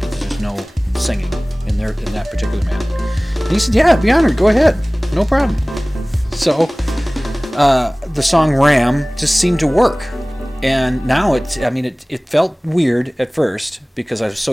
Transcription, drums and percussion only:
0.03 snare, open hi-hat
0.12 snare, open hi-hat
0.21 snare, open hi-hat
0.31 snare, open hi-hat
0.40 ride
0.50 ride
0.58 snare, ride
0.68 ride
0.77 kick, ride
0.95 snare, open hi-hat
1.05 snare, open hi-hat
1.14 ride
1.23 snare
1.32 snare, ride
1.51 ride
1.60 ride
1.69 kick, ride
1.88 ride
1.98 snare
2.06 snare, open hi-hat
2.16 snare
2.25 ride
2.43 ride
2.53 snare
2.62 kick, ride
2.72 snare
2.80 snare, ride
2.90 snare
2.99 ride
3.17 kick, ride
3.36 snare, open hi-hat
3.41 snare, open hi-hat
3.46 snare, open hi-hat
3.50 snare, open hi-hat
3.55 snare, ride
3.64 ride
3.73 kick, ride
3.91 ride
4.01 snare
4.10 snare, open hi-hat
4.20 snare, open hi-hat
4.28 snare, open hi-hat
4.38 snare, open hi-hat
4.47 snare, open hi-hat
4.52 snare, open hi-hat
4.57 snare, open hi-hat
4.61 snare, open hi-hat
4.66 kick, ride
4.84 ride
4.94 snare
5.03 snare, open hi-hat
5.12 snare
5.21 ride
5.40 ride
5.49 snare
5.58 kick, ride
5.68 snare
5.77 snare, ride
5.86 snare
6.14 kick, ride
6.32 snare, open hi-hat
6.42 snare, open hi-hat
6.51 snare, open hi-hat
6.60 snare, open hi-hat
6.69 snare, open hi-hat
6.79 snare, open hi-hat
6.88 snare, open hi-hat
6.98 snare, open hi-hat
7.06 snare, open hi-hat
7.16 snare, open hi-hat
7.25 snare, open hi-hat
7.35 snare, open hi-hat
7.43 snare, open hi-hat
7.53 snare, open hi-hat

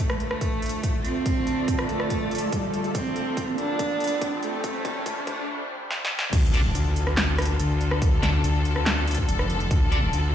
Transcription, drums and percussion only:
0.10 cross-stick
0.20 closed hi-hat
0.31 cross-stick
0.41 kick, closed hi-hat
0.62 closed hi-hat
0.66 closed hi-hat
0.69 closed hi-hat
0.83 kick, closed hi-hat
1.05 closed hi-hat
1.26 kick, closed hi-hat
1.47 closed hi-hat
1.68 kick, closed hi-hat
1.79 cross-stick
1.89 closed hi-hat
2.00 cross-stick
2.10 kick, closed hi-hat
2.31 closed hi-hat
2.35 closed hi-hat
2.38 closed hi-hat
2.52 kick, closed hi-hat
2.74 closed hi-hat
2.84 closed hi-hat
2.95 kick, closed hi-hat
3.16 closed hi-hat
3.37 kick, closed hi-hat
3.58 closed hi-hat
3.79 kick, closed hi-hat
4.00 closed hi-hat
4.04 closed hi-hat
4.07 closed hi-hat
4.22 kick, closed hi-hat
4.43 closed hi-hat
4.64 kick, closed hi-hat
4.85 kick, closed hi-hat
5.06 kick, closed hi-hat
5.27 kick, closed hi-hat
5.91 snare
6.05 snare
6.19 snare
6.33 kick, closed hi-hat, crash
6.54 closed hi-hat
6.75 closed hi-hat
6.96 closed hi-hat
7.07 cross-stick
7.17 snare, clap, closed hi-hat
7.38 cross-stick, closed hi-hat
7.42 closed hi-hat
7.45 closed hi-hat
7.60 closed hi-hat
7.81 closed hi-hat
7.91 cross-stick
8.02 kick, closed hi-hat
8.23 snare, closed hi-hat
8.44 closed hi-hat
8.65 closed hi-hat
8.76 cross-stick
8.86 snare, clap, closed hi-hat
9.07 closed hi-hat
9.11 closed hi-hat
9.15 kick, closed hi-hat
9.29 closed hi-hat
9.39 cross-stick
9.50 closed hi-hat
9.60 closed hi-hat
9.71 kick, closed hi-hat
9.92 closed hi-hat
10.13 closed hi-hat

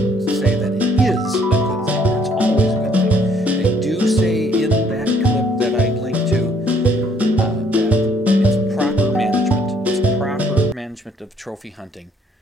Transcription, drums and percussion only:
0.28 shekere
0.46 shekere
0.80 shekere
0.98 shekere
1.34 shekere
1.52 shekere
1.88 shekere
2.05 shekere
2.40 shekere
2.58 shekere
2.94 shekere
3.11 shekere
3.47 shekere
3.64 shekere
3.99 shekere
4.17 shekere
4.53 shekere
4.71 shekere
5.07 shekere
5.25 shekere
5.61 shekere
5.79 shekere
6.14 shekere
6.32 shekere
6.67 shekere
6.85 shekere
7.20 shekere
7.38 shekere
7.73 shekere
7.91 shekere
8.27 shekere
8.44 shekere
8.80 shekere
8.98 shekere
9.33 shekere
9.51 shekere
9.86 shekere
10.04 shekere
10.39 shekere
10.57 shekere

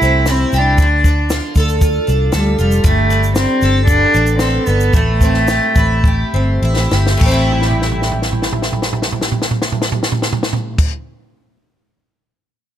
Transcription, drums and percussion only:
0.02 shaker
0.26 snare, shaker
0.52 shaker
0.78 kick, shaker
1.04 kick, shaker
1.30 snare, shaker
1.55 kick, shaker
1.69 shaker
1.81 kick, shaker
2.08 shaker
2.33 snare, shaker
2.59 shaker
2.71 shaker
2.84 kick, shaker
3.10 shaker
3.23 shaker
3.35 snare, shaker
3.62 shaker
3.88 kick, shaker
4.15 shaker
4.27 shaker
4.39 snare, shaker
4.66 shaker
4.80 shaker
4.93 kick, shaker
5.21 kick, shaker
5.34 snare
5.48 snare, shaker
5.75 kick, shaker
6.04 kick
6.76 snare
6.92 snare
7.07 snare
7.21 kick, crash
7.52 floor tom
7.62 snare
7.71 floor tom
7.82 snare
7.92 floor tom
8.02 snare
8.12 floor tom
8.22 snare
8.32 floor tom
8.42 snare
8.53 floor tom
8.62 snare
8.72 floor tom
8.82 snare
8.93 floor tom
9.02 snare
9.12 floor tom
9.21 snare
9.32 floor tom
9.42 snare
9.51 floor tom
9.62 snare
9.72 floor tom
9.82 snare
9.92 floor tom
10.03 snare
10.12 floor tom
10.22 snare
10.33 floor tom
10.43 snare
10.53 floor tom
10.78 kick, crash

